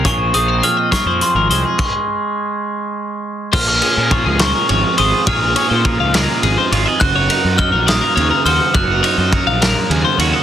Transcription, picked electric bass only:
\new Staff \with { instrumentName = "Picked electric bass" } { \clef bass \time 6/8 \key bes \minor \tempo 4. = 69 bes,,8 bes,,8 r8. f,16 r16 aes,,16 c,16 r16 | r2. | bes,,8 r16 bes,8 des,8 r16 aes,,16 r16 aes,,16 r16 | bes,,8 r16 bes,8 des,8 r16 aes,,16 r16 aes,,16 r16 |
ges,,8 r16 ges,8 bes,,8 r16 ees,16 r16 ees,16 r16 | ges,,8 r16 ges,8 bes,,8 r16 ees,16 r16 ees,16 r16 | }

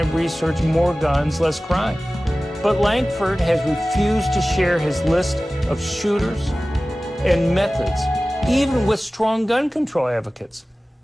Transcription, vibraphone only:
\new Staff \with { instrumentName = "Vibraphone" } { \time 4/4 \key fis \minor \tempo 4 = 107 b'2~ b'8 r4. | r8 cis''4 r8 e''8 fis''4 fis''8 | b'8 cis''8 cis''8 b'4 r4. | b'8. cis''8. e''8 fis''8. e''16 cis''8 b'8 | }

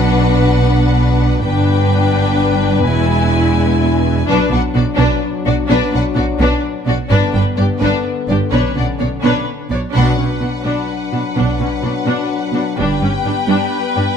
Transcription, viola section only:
\new Staff \with { instrumentName = "Viola section" } { \time 3/4 \key b \minor \tempo 4 = 127 d'2. | d'2. | e'2. | d'8 d'8 d'8 d'8 r8 d'8 |
d'8 d'8 d'8 d'8 r8 d'8 | d'8 d'8 d'8 d'8 r8 d'8 | d'8 d'8 d'8 d'8 r8 d'8 | d'8 cis'8 d'8 d'8 r8 d'8 |
d'8 cis'8 d'8 d'8 r8 d'8 | d'8 cis'8 d'8 d'8 r8 d'8 | }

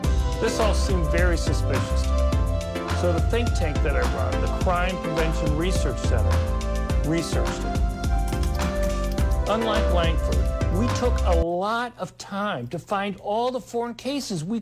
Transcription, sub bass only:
\new Staff \with { instrumentName = "Sub bass" } { \clef bass \time 4/4 \key c \major \tempo 4 = 105 c,8 r8 c,8 c,4 g,8. c,16 c,8 | f,8 r8 f,8 f,4 c,8. f,16 a,,8 | a,,8 r8 a,,8 a,,4 e,8. a,,16 a,,8 | g,,8 r8 g,,8 g,,4 d,8. g,,16 g,,8 |
c,8 r8 c,8 c,4 g,8. c,16 c,8 | }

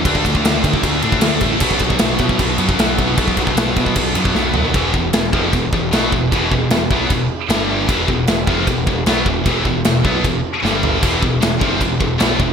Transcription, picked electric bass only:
\new Staff \with { instrumentName = "Picked electric bass" } { \clef bass \time 4/4 \key e \minor \tempo 4 = 153 d,8 d,8 d,8 d8 d,8 a,8 d,8 a,,8 | b,,8 b,,8 b,,8 b,8 b,,8 fis,8 b,,8 b,,8 | b,,8 b,,8 b,,8 b,8 b,,8 fis,8 b,,8 dis,8 | e,,8 e,,8 e,,8 f,,8 e,,8 e,,8 b,,8 e,,8 |
e,,8 e,,8 e,,8 b,,8 e,,8 r8 g,,4 | e,,8 e,,8 e,,8 f,,8 e,,8 e,,8 b,,8 e,,8 | e,,8 e,,8 e,,8 b,,8 e,,8 r8 g,,4 | e,,8 e,,8 e,,8 f,,8 e,,8 e,,8 b,,8 e,,8 | }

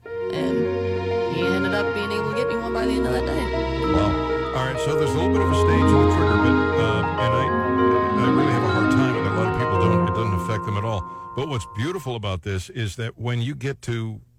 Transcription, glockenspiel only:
\new Staff \with { instrumentName = "Glockenspiel" } { \time 4/4 \key ges \lydian \tempo 4 = 99 r2 r16 f'''16 r8. des'''16 bes''16 r16 | r2 r16 e'''16 r8. dis'''16 bes''16 r16 | r16 bes''16 r16 c'''16 r8 ees'''16 r8 f'''16 r8. ees'''16 bes''16 c'''16 | r16 aes'''16 r16 c'''16 r8 ees'''16 r8 f'''16 r8. ees'''16 bes''16 c'''16 |
bes''8 r2. r8 | }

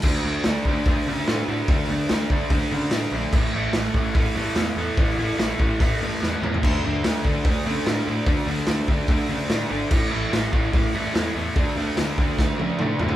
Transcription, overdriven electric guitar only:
\new Staff \with { instrumentName = "Overdriven electric guitar" } { \time 4/4 \key a \phrygian \tempo 4 = 146 <d a d'>8 <d a d'>8 <d a d'>8 <d a d'>8 <d a d'>8 <d a d'>8 <d a d'>8 <d a d'>8 | <d a d'>8 <d a d'>8 <d a d'>8 <d a d'>8 <d a d'>8 <d a d'>8 <d a d'>8 <d a d'>8 | <a, e a>8 <a, e a>8 <a, e a>8 <a, e a>8 <a, e a>8 <a, e a>8 <a, e a>8 <a, e a>8 | <a, e a>8 <a, e a>8 <a, e a>8 <a, e a>8 <a, e a>8 <a, e a>8 <a, e a>8 <a, e a>8 |
<d a d'>8 <d a d'>8 <d a d'>8 <d a d'>8 <d a d'>8 <d a d'>8 <d a d'>8 <d a d'>8 | <d a d'>8 <d a d'>8 <d a d'>8 <d a d'>8 <d a d'>8 <d a d'>8 <d a d'>8 <d a d'>8 | <a, e a>8 <a, e a>8 <a, e a>8 <a, e a>8 <a, e a>8 <a, e a>8 <a, e a>8 <a, e a>8 | <d a d'>8 <d a d'>8 <d a d'>8 <d a d'>8 <d a d'>8 <d a d'>8 <d a d'>8 <d a d'>8 | }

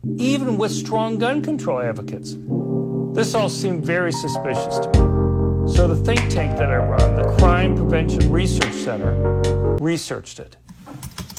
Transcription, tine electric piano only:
\new Staff \with { instrumentName = "Tine electric piano" } { \time 6/8 \key f \mixolydian \tempo 4. = 49 << { r2. | r2 bes''16 <des'' e'' g''>16 <bes' des'' f''>16 <g' bes'>16~ | <g' bes'>16 r4. <ees'' g''>16 <d'' f''>16 <c'' ees''>16 <bes' d''>16 <aes' c''>16~ | <aes' c''>16 r4. r16 <bes' d''>16 <fis' bes'>8 <e' aes'>16 | } \\ { <c a d' ees' g'>2. | <c e bes des' f' g'>2. | <aes c' ees' g'>2. | <aes cis' d' fis'>2. | } >> }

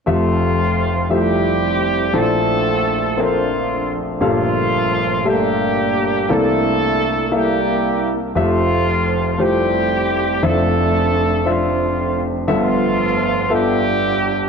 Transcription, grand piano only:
<<
  \new Staff \with { instrumentName = "Grand piano" } { \time 6/8 \key f \major \tempo 4. = 58 <a f' g' e''>4 r8 <f a g' e''>4 r8 | <c' e' a' d''>4 r8 <c' a' bes' c'' e''>4 r8 | <bes, g' a' f''>4 r8 <a bes g' a' e''>4 r8 | <bes e' a' d''>4 r8 <bes e' a' e''>4 r8 |
<a f' g' e''>4 r8 <f a g' c''>4 r8 | <d' e' f' c'' e''>4 r8 <d' f' c'' e''>4 r8 | <b f' a' e''>4 r8 <b f' a' e''>4 r8 | }
  \new Staff \with { instrumentName = "Grand piano" } { \clef bass \time 6/8 \key f \major <f,, f,>2. | <bes,, bes,>2. | <g,, g,>2. | <c, c>2. |
<f,, f,>2. | <f,, f,>2. | <g,, g,>2. | }
>>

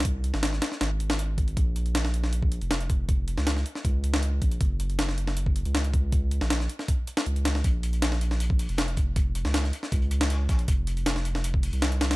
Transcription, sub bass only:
\new Staff \with { instrumentName = "Sub bass" } { \clef bass \time 4/4 \key bes \minor \tempo 4 = 158 c,8. aes,,8. r8 aes,,8 aes,,4. | bes,,2~ bes,,8. f,,4~ f,,16~ | f,,8. des,8. r8 des,4. bes,,8 | ges,,2~ ges,,8. des,4~ des,16~ |
des,8. bes,,8. r4. des,4 | bes,,2~ bes,,8. f,,4~ f,,16~ | f,,8. des,8. r8 des,4. bes,,8 | f,,2~ f,,8. c,4~ c,16 | }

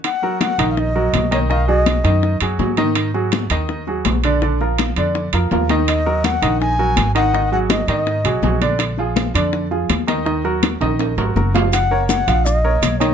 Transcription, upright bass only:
\new Staff \with { instrumentName = "Upright bass" } { \clef bass \time 4/4 \key ees \minor \tempo 4 = 164 r4. bes,,4. ces,4~ | ces,4. fis,4 fis,8 gis,4~ | gis,4. ees,4. bes,,4~ | bes,,4. f,4 f,8 ees,4~ |
ees,4. bes,,4. aes,,4~ | aes,,4. aes,4 ces,8 bes,,4~ | bes,,4. f,4. ees,4~ | ees,4. bes,,4 aes,,8 ges,,4~ |
ges,,4. bes,,4. ces,4 | }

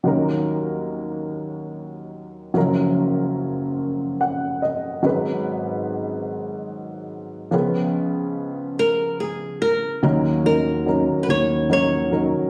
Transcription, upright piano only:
<<
  \new Staff \with { instrumentName = "Upright piano" } { \time 6/8 \key ees \minor \tempo 4. = 48 << { r2. | r2 ges''8 ees''8 | r2. | r2. |
r2. | } \\ { <ges des' ees' bes'>2. | <f ges des' bes'>2. | <ges ees' aes' ces''>2. | <f ces' des' aes'>2. |
<ges des' ees' bes'>8 <ges des' ees' bes'>8 <ges des' ees' bes'>4 <ges des' ees' bes'>8 <ges des' ees' bes'>8 | } >> }
  \new Staff \with { instrumentName = "Upright piano" } { \clef bass \time 6/8 \key ees \minor <ees, ees>2. | <ges,, ges,>2. | <aes,, aes,>2. | <des, des>2. |
<ees, ees>2. | }
>>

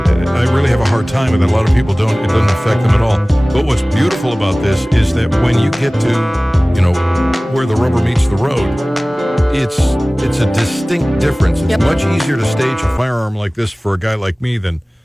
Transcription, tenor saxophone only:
\new Staff \with { instrumentName = "Tenor saxophone" } { \clef bass \time 4/4 \key c \major \tempo 4 = 74 r16 g16 g16 r2 e8 r16 e16 e16 | r2 r8 g16 g16 r8 e8 | r8 e8 r4. r16 d4~ d16 | r2 r8 g16 g16 r8 e8 | }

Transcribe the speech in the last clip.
I really have a hard time with that. A lot of people don't. It doesn't affect them at all. But what's beautiful about this is that when you get to you know where the rubber meets the road, it's it's a distinct difference. It's Yep. much easier to stage a firearm like this for a guy like me than